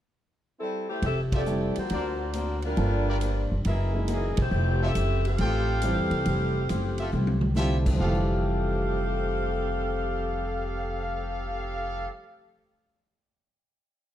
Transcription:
0.60 saxophone section G3 C4 E4 A4
0.89 saxophone section A3 E4 G4 C5
1.02 upright bass F1, steel-string acoustic guitar F3 A3 E4 G4, saxophone section C4 G4 A4 E5, ride
1.32 saxophone section C4 G4 A4 D5, trumpet section F4 G4 A4 E5, kick, ride
1.45 steel-string acoustic guitar F3 A3 E4 G4, grand piano G3 A3 C4 E4, hi-hat pedal
1.75 saxophone section A#3 F4 F#4 C5, muted upright bass stroke, ride
1.89 upright bass D2, steel-string acoustic guitar D3 A#3 C4 F#4, trumpet section D4 A#4 C5 D5, ride
2.33 steel-string acoustic guitar D3 A#3 C4 F#4, hi-hat pedal, ride
2.62 saxophone section G3 D4 F4 A#4, ride
2.76 upright bass G1, steel-string acoustic guitar G2 F3 A#3 D4, grand piano A3 A#3 D4 F4, ride
3.08 trumpet section F4 G4 A#4 D5
3.20 steel-string acoustic guitar G2 F3 A#3 D4, hi-hat pedal, ride
3.52 upright bass G1
3.65 upright bass F#1, steel-string acoustic guitar F#2 E3 A#3 D#4, trumpet section E4 G#4 A#4 E5, ride
3.94 grand piano G#3 A#3 D#4 E4
4.08 steel-string acoustic guitar F#2 E3 A#3 D#4, saxophone section E3 A#3 C#4 G#4, hi-hat pedal, ride
4.37 upright bass E1, kick, ride
4.41 saxophone section A3 E4 G4 C5
4.51 upright bass F1, steel-string acoustic guitar F3 A3 E4 G4
4.82 saxophone section C4 G4 A4 E5, trumpet section F4 G4 A4 E5
4.94 upright bass F#1, steel-string acoustic guitar F3 A3 E4 G4, hi-hat pedal, ride
5.25 saxophone section C4 G4 A4 F5, ride
5.38 upright bass A1, steel-string acoustic guitar F3 A3 E4 G4, trumpet section F4 G4 A4 G5, ride
5.82 grand piano E3 G3 A3 C4, steel-string acoustic guitar F3 A3 E4 G4, hi-hat pedal, ride
5.96 upright bass E2
6.11 upright bass C2, ride
6.25 upright bass F1, steel-string acoustic guitar F3 A3 E4 G4, ride
6.69 upright bass F#1, steel-string acoustic guitar F3 A3 E4 G4, hi-hat pedal, ride
6.98 trumpet section F4 G4 A4 E5, ride
7.12 upright bass C2, steel-string acoustic guitar F3 A3 E4 G4, high tom
7.27 high tom
7.41 mid tom
7.55 steel-string acoustic guitar F3 A3 E4 G4, grand piano G3 A3 C4 E4, trumpet section F4 G4 A4 E5, snare, hi-hat pedal
7.86 kick, crash
7.94 grand piano F2 F3, steel-string acoustic guitar F3
8.00 upright bass F1, grand piano G3 A3, steel-string acoustic guitar A3, saxophone section C4 G4 A4 F5, trumpet section G4 A4 F5
8.07 grand piano E3
8.15 steel-string acoustic guitar G4

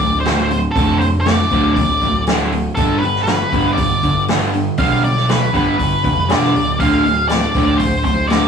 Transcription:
Already playing: lead electric guitar D5
0.00 picked electric bass D1, overdriven electric guitar D2 A2, kick
0.20 lead electric guitar C5
0.25 overdriven electric guitar D2 A2 D3, snare, open hi-hat
0.50 overdriven electric guitar D2 A2, open hi-hat
0.72 lead electric guitar A4, kick
0.76 picked electric bass F1, overdriven electric guitar D2 A2 D3, open hi-hat
0.98 overdriven electric guitar D2 A2, lead electric guitar C5, open hi-hat
1.21 lead electric guitar D5
1.25 overdriven electric guitar D2 A2, snare, open hi-hat
1.51 picked electric bass D1, overdriven electric guitar D2 A2 D3, kick, open hi-hat
1.74 picked electric bass D1, overdriven electric guitar D2, lead electric guitar D5, kick, open hi-hat
1.79 overdriven electric guitar A2
2.01 picked electric bass D1, overdriven electric guitar D2 A2, kick, open hi-hat
2.27 overdriven electric guitar D2 A2 D3, snare, open hi-hat
2.52 overdriven electric guitar D2 A2, open hi-hat
2.75 picked electric bass G1, overdriven electric guitar G2 D3 G3, lead electric guitar A4, kick, open hi-hat
2.98 lead electric guitar B4
3.03 overdriven electric guitar G2 D3, open hi-hat
3.15 snare
3.23 lead electric guitar B4, open hi-hat
3.27 overdriven electric guitar G2 D3, snare
3.52 picked electric bass G1, overdriven electric guitar G2 D3 G3, kick, open hi-hat
3.73 lead electric guitar D5
3.77 picked electric bass G1, overdriven electric guitar G2 D3, kick, open hi-hat
4.03 picked electric bass G1, overdriven electric guitar G2 D3, kick, open hi-hat
4.28 overdriven electric guitar G2 D3 G3, snare, open hi-hat
4.42 snare
4.54 overdriven electric guitar G2 D3, open hi-hat
4.78 picked electric bass B1, overdriven electric guitar G2 D3 G3, lead electric guitar F5, kick, open hi-hat
5.04 overdriven electric guitar G2 D3, lead electric guitar D5, open hi-hat
5.17 snare
5.29 overdriven electric guitar G2 D3, lead electric guitar B4, snare, open hi-hat
5.53 picked electric bass G1, overdriven electric guitar G2 D3 G3, lead electric guitar B4, kick, open hi-hat
5.78 picked electric bass G1, overdriven electric guitar G2 D3, kick, open hi-hat
6.04 picked electric bass F1, overdriven electric guitar G2 D3, kick, open hi-hat
6.29 picked electric bass E1, overdriven electric guitar G2 D3 G3, lead electric guitar D5, snare, open hi-hat
6.44 snare
6.55 picked electric bass D1, overdriven electric guitar G2 D3, open hi-hat
6.79 picked electric bass D1, overdriven electric guitar D2 A2 D3, lead electric guitar F5, kick, open hi-hat
7.05 overdriven electric guitar D2 A2, open hi-hat
7.29 overdriven electric guitar D2 A2, lead electric guitar D5, snare, open hi-hat
7.55 picked electric bass D1, overdriven electric guitar D2 A2 D3, kick, open hi-hat
7.77 picked electric bass D1, overdriven electric guitar D2 A2, lead electric guitar C5, kick, open hi-hat
8.04 picked electric bass D1, overdriven electric guitar D2 A2, lead electric guitar C5, kick, open hi-hat
8.28 overdriven electric guitar D2 A2 D3, lead electric guitar D5, snare, open hi-hat

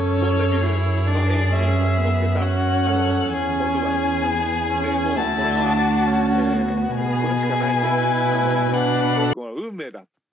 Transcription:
Already playing: cello F#2, viola C#4, violin A4 C#5
0.61 viola E4, violin G#4
1.07 viola D4, violin D5
1.52 viola C#4, violin E5
1.98 viola B3
2.39 viola C#4, violin F#4 F#5
2.87 violin A4
3.33 cello E2, viola C#4, violin G#4 G#5
4.24 viola B3
4.71 viola C#4
5.16 cello D2, viola E4, violin F#4 A5
5.62 viola D4
6.07 viola C#4
6.53 viola B3
6.94 cello B2, violin G#4 G#5
7.38 violin G#4
7.83 viola E4, violin B4
8.72 viola D4, violin B4 F#5
9.17 violin A4

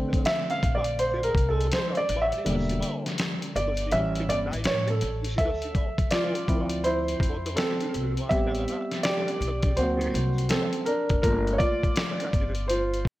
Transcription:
Already playing: grand piano D3 A3 C4
0.13 kick, closed hi-hat
0.25 grand piano E5, snare, closed hi-hat
0.50 grand piano F5, closed hi-hat
0.63 upright bass A#1, kick, closed hi-hat
0.75 grand piano D5
0.84 closed hi-hat
0.99 grand piano C5, closed hi-hat
1.23 grand piano A#4, closed hi-hat
1.35 upright bass C2, kick, closed hi-hat
1.49 grand piano A4
1.61 closed hi-hat
1.72 grand piano C5, snare, closed hi-hat
1.95 grand piano D5, closed hi-hat
2.09 upright bass A1, closed hi-hat
2.22 grand piano E5
2.32 closed hi-hat
2.45 upright bass E1, grand piano D3 G3 A#3, closed hi-hat
2.69 closed hi-hat
2.82 closed hi-hat
3.06 snare, closed hi-hat
3.18 snare, closed hi-hat
3.42 closed hi-hat
3.55 upright bass G1, grand piano D5, closed hi-hat
3.77 closed hi-hat
3.91 upright bass A1, grand piano E3 G3 C#4 E5, closed hi-hat
4.15 closed hi-hat
4.29 upright bass G1, grand piano D5, closed hi-hat
4.52 upright bass A1, closed hi-hat
4.64 upright bass A2, grand piano C#5, snare, closed hi-hat
4.88 grand piano A4, closed hi-hat
5.01 upright bass A1, closed hi-hat
5.24 closed hi-hat
5.38 upright bass D2, grand piano A4 E5, kick, closed hi-hat
5.62 closed hi-hat
5.75 kick, closed hi-hat
5.98 kick, closed hi-hat
6.11 grand piano F4 D5, snare, closed hi-hat
6.35 closed hi-hat
6.47 upright bass D2, grand piano F3 C4 E4, kick, closed hi-hat
6.69 closed hi-hat
6.84 grand piano E4 C5, closed hi-hat
7.08 closed hi-hat
7.20 upright bass F2, kick, closed hi-hat
7.46 closed hi-hat
7.56 grand piano C4 A4, snare, closed hi-hat
7.80 closed hi-hat
7.94 upright bass C2, closed hi-hat
8.17 closed hi-hat
8.29 upright bass A1, grand piano G3 B3 C4 G4 E5, kick, closed hi-hat
8.55 closed hi-hat
8.68 closed hi-hat
8.91 snare, closed hi-hat
9.03 grand piano G4 D5, snare, closed hi-hat
9.28 closed hi-hat
9.41 upright bass B1, closed hi-hat
9.62 kick, closed hi-hat
9.76 upright bass D2, grand piano F#3 A#3 C4 F#4 C5, closed hi-hat
10.01 closed hi-hat
10.14 upright bass C2, closed hi-hat
10.38 closed hi-hat
10.49 grand piano C4 A4, snare, closed hi-hat
10.73 closed hi-hat
10.85 grand piano D4 A#4, closed hi-hat
11.09 upright bass F#1, kick, closed hi-hat
11.22 upright bass G1, grand piano A3 A#3 D4 F4 A#4, kick, closed hi-hat
11.47 closed hi-hat
11.53 grand piano C#5
11.58 grand piano F4 D5, kick, closed hi-hat
11.83 kick, closed hi-hat
11.96 snare, closed hi-hat
12.20 closed hi-hat
12.33 upright bass G1, kick, closed hi-hat
12.55 closed hi-hat
12.68 grand piano F4 C5, closed hi-hat
12.94 closed hi-hat

